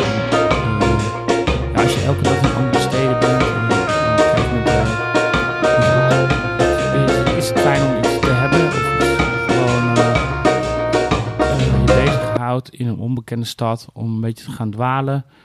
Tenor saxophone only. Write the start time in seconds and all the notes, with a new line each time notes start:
0.03 C#4
0.33 D#4
0.51 F4
2.44 C#4
2.92 D#4
3.41 F4
3.88 D#4
4.36 F#4
4.80 E4 F4
5.63 D#4
6.11 F4
6.61 D#4
7.09 C#4
7.28 C4
7.56 D#4
8.25 F4
8.73 A4
9.02 A#4
9.49 F#4
9.68 F4
9.97 D#4
10.16 F4
10.45 D#4
10.93 F#4
11.88 F4
12.07 D#4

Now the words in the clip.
En eh, ja, als je elke dag in andere steden bent, en dan op een gegeven moment eh, moet je ook iets. Is, is het fijn om iets te hebben of iets gewoon eh, eh, je bezighoudt in een onbekende stad om een beetje te gaan dwalen